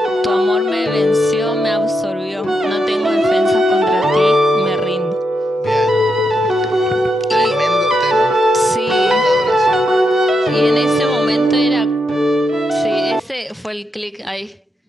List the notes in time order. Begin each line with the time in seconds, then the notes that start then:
Already playing: F#3 D4 E4 B4
0.00 A4
0.04 F#4 F#5
0.26 F#4 F#5
0.65 F#4 E5
0.70 E4
0.84 D3 D4 E4 D5
1.46 E4
2.37 A4
2.43 F#3 F#4
2.48 F#5
2.63 D4 D5
3.03 E4 E5
3.23 F#4 F#5
3.45 F#4 F#5
3.82 A4 A5
4.02 D3 D5 D6
4.64 B4
5.64 A2 A4 A5
5.75 B4
5.85 A4 B4 B5
5.91 B4
5.98 A4 B4
6.09 B4
6.18 B4
6.26 A4 B4
6.30 A5
6.36 B4
6.48 F#4 F#5
6.64 A4
6.69 F#4 A4 F#5
6.74 F#4
7.30 A4 A5
7.45 E6
7.50 D5 D6
7.91 B4 B5
8.11 A4 A5
8.28 A4 A5
8.87 F#3 F#4 F#5
9.07 B4 B5
9.45 A4 B4
9.51 A5
9.67 F#4
9.72 F#5
9.87 F#4 F#5
10.08 F#4 F#5
10.28 E5
10.46 D3 D4 D5
10.53 D4 E4
10.60 D4
10.68 A3 D4
10.76 D4
10.85 D4
10.91 D4
10.98 D4
11.05 D4 E4
11.13 D4
11.22 D4
11.28 D4 A4
11.37 D4
11.44 D4
11.52 D4
12.08 D3 D4 D5
12.51 E4 E5
12.69 F#5
12.90 F#4 F#5
13.11 A4 A5